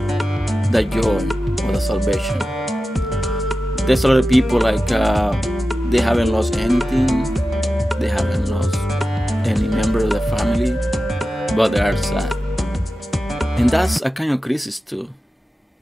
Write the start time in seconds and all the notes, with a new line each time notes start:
Already playing: G2 F4
0.09 D3, cabasa
0.20 D3, cross-stick, cabasa
0.37 kick
0.48 A3, closed hi-hat, cabasa
0.64 mid tom, cabasa
0.75 G1, kick, cabasa
0.92 G3
1.03 G3 E4, kick, closed hi-hat, cabasa
1.19 cabasa
1.30 F4, cross-stick, cabasa
1.47 mid tom
1.58 A#1 G3 D5, closed hi-hat, cabasa
1.74 kick, cabasa
1.86 cabasa
2.02 cabasa
2.13 G3, kick, closed hi-hat, cabasa
2.29 D3, mid tom, cabasa
2.40 D3 A#4, cross-stick, cabasa
2.67 A3, closed hi-hat, cabasa
2.84 cabasa
2.95 G1 A4, kick, cabasa
3.11 G3, mid tom, cabasa
3.23 G3, kick, cross-stick, closed hi-hat, cabasa
3.40 cabasa
3.51 cross-stick, cabasa
3.78 A#1 G3 G4, closed hi-hat, cabasa
3.94 kick, mid tom, cabasa
4.05 A1, cabasa
4.22 cabasa
4.33 A#3 A#4, kick, closed hi-hat, cabasa
4.50 D4, cabasa
4.61 G3 D5, cross-stick, cabasa
4.77 mid tom, cabasa
4.88 C4, closed hi-hat, cabasa
5.05 cabasa
5.15 A#1, kick, cabasa
5.32 G3, mid tom
5.43 G3 F4, kick, closed hi-hat, cabasa
5.59 cabasa
5.71 E4, cross-stick, cabasa
5.98 D2 G3 D5, closed hi-hat, frame drum, cabasa
6.14 F4, kick, mid tom, cabasa
6.26 cabasa
6.42 cabasa
6.53 F1 G3, kick, closed hi-hat, frame drum, cabasa
6.70 D3, cabasa
6.81 D3, cross-stick, cabasa
6.97 mid tom
7.08 A3 E4, closed hi-hat, frame drum, cabasa
7.25 cabasa
7.36 D2 D5, kick, cabasa
7.52 G3
7.63 G3, closed hi-hat, cabasa
7.80 mid tom, cabasa
7.91 C5, cross-stick, cabasa
8.18 F2 G3, closed hi-hat, frame drum, cabasa
8.35 kick, cabasa
8.40 A#4
8.46 A4, cabasa
8.62 mid tom, cabasa
8.73 G2 G3, kick, closed hi-hat, cabasa
8.90 D3, cabasa
9.01 D3, cross-stick, cabasa
9.17 kick
9.28 A3, closed hi-hat, cabasa
9.45 mid tom, cabasa
9.56 G1 A#4, kick, cabasa
9.72 G3
9.83 G3, kick, closed hi-hat, cabasa
10.00 cabasa
10.10 D5, cross-stick, cabasa
10.27 mid tom
10.38 A#1 G3, closed hi-hat, frame drum, cabasa
10.55 kick, cabasa
10.65 C5, cabasa
10.82 cabasa
10.93 G3, kick, closed hi-hat, frame drum, cabasa
11.09 D3, mid tom, cabasa
11.21 D3, cross-stick, cabasa
11.48 A3, closed hi-hat, frame drum, cabasa
11.65 cabasa
11.76 G1 A#4, kick, cabasa
11.92 G3, mid tom
12.03 G3, closed hi-hat, cabasa
12.20 cabasa
12.31 cross-stick, cabasa
12.58 A#1 G3, closed hi-hat, frame drum, cabasa
12.75 kick, mid tom, cabasa
12.86 cabasa
13.02 cabasa
13.13 G3, kick, closed hi-hat, frame drum, cabasa
13.30 D3, cabasa
13.41 D2 D3, cross-stick, cabasa
13.56 kick, mid tom, frame drum, cabasa
13.68 A3, closed hi-hat, cabasa
13.85 cabasa